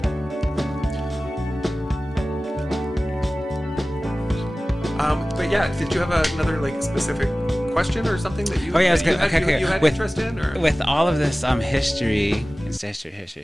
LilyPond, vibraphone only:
\new Staff \with { instrumentName = "Vibraphone" } { \time 4/4 \key d \major \tempo 4 = 112 r8 d''16 r8. e''4 r4. | r8 d''16 r8. cis''4 r4. | r8 cis''16 r8. e''4 r4. | r8 cis''16 r8. b'4 r4. |
r8 d''16 r8. e''4 r4. | r8 d''16 r8. cis''4 r4. | }